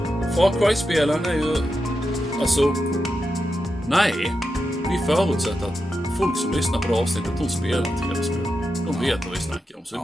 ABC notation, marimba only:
X:1
M:4/4
L:1/16
Q:"Swing 16ths" 1/4=100
K:Fm
V:1 name="Marimba"
B, F,4 z2 F B, D F z C A z B, | B, C A2 B, F,4 z2 F B, C A2 | B, F,4 z2 F B, C A2 B, F,3 | z3 F B, D A2 B, F,4 z2 F |]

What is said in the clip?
Far Cry-spelen är ju, alltså, nej. Vi förutsätter att folk som lyssnar på det avsnittet, de spelar tv-spel. De Ja. vet vad vi snackar om, så vi Ja.